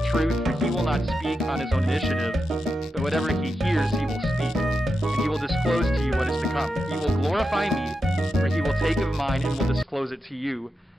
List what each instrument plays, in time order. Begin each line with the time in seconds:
Already playing: upright bass A#1, trombone D5
0.14 upright piano D4 F4 A#4, high conga, short guiro
0.30 upright piano D4 F4 A#4, high conga, short guiro
0.45 upright bass D2, cowbell, high conga, low conga, high timbale, long guiro
0.61 upright piano D4 F4 G#4, high conga, high timbale
0.76 upright bass A#1, upright piano D4 F4 A#4, low conga, short guiro
0.92 low conga, low timbale, short guiro
1.08 upright bass D#2, flute A#5, cowbell, high conga, low conga, long guiro
1.24 upright piano D#4 F#4 A#4, flute A5
1.40 upright piano D#4 F#4 A#4, flute G#5, high conga, short guiro
1.55 flute F#5, high conga, short guiro
1.71 upright bass F#2, flute D#5, cowbell, high conga, low conga, long guiro
1.87 upright piano D#4 F#4 A#4, flute F#5
2.03 upright bass F#2, upright piano D#4 F#4 A#4, flute D#5, high conga, short guiro
2.19 short guiro
2.34 upright bass D#2, cowbell, high conga, low conga, long guiro
2.50 upright piano D#4 F#4 A#4
2.65 upright piano D#4 F#4 A#4, high conga, short guiro
2.82 short guiro
2.97 upright bass F#2, cowbell, high conga, low conga, long guiro
3.13 upright piano D#4 F#4 A#4, high conga
3.29 upright bass F#2, upright piano D#4 F#4 A#4, high conga, low conga, low timbale, short guiro
3.45 short guiro
3.61 upright bass G#1, flute G#5, cowbell, high conga, low conga, long guiro
3.76 upright piano D#4 G#4 B4, flute G#5
3.92 upright piano D#4 G#4 C#5, flute G#5, high conga, short guiro
4.08 flute F#5, high conga, short guiro
4.23 upright bass B1, flute D#5, cowbell, high conga, low conga, long guiro
4.39 upright piano D#4 G#4 C#5, flute F#5
4.55 upright bass B1, upright piano D#4 G#4 B4, flute D#5, high conga, low timbale, short guiro
4.71 short guiro
4.87 upright bass G#1, cowbell, high conga, low conga, long guiro
5.02 upright piano D#4 G#4 B4, flute C#6
5.18 upright piano D#4 G#4 B4, high conga, short guiro
5.34 flute G#5, short guiro
5.49 upright bass B1, flute F#5, cowbell, high conga, low conga, long guiro
5.65 upright piano D#4 G#4 A#4, flute D#5, high conga
5.81 upright bass B1, upright piano D#4 G#4 B4, flute C#5, high conga, low conga, short guiro
5.97 flute G#4, short guiro
6.12 upright bass D#2, flute F#4, cowbell, high conga, long guiro
6.28 upright piano D#4 F#4 A#4, flute A#4
6.44 upright piano D#4 F#4 A#4, high conga, short guiro
6.60 short guiro
6.75 upright bass F#2, cowbell, high conga, low conga, long guiro
6.91 upright piano D#4 F#4 A#4
7.07 upright bass F#2, upright piano D#4 F#4 G#4, high conga, short guiro
7.23 short guiro
7.39 upright bass D#2, flute G#5, cowbell, high conga, long guiro
7.55 upright piano D#4 F#4 A#4
7.70 upright piano D#4 F#4 C#5, high conga, short guiro
7.86 short guiro
8.02 upright bass F#2, flute F#5, cowbell, high conga, low conga, long guiro
8.17 upright piano D#4 F#4 A#4, flute D#5
8.34 upright bass F#2, upright piano D#4 F#4 A#4, flute C#5, high conga, low conga, short guiro
8.50 flute D#5, short guiro
8.65 upright bass G#1, cowbell, high conga, low conga, long guiro
8.81 upright piano D#4 G#4 B4
8.96 upright piano D#4 G#4 B4, high conga, short guiro
9.13 short guiro
9.28 upright bass B1, cowbell, high conga, low conga, long guiro
9.44 upright piano D#4 G#4 B4
9.59 upright bass B1, upright piano D#4 G#4 B4, high conga, low timbale, short guiro
9.76 flute D#5, short guiro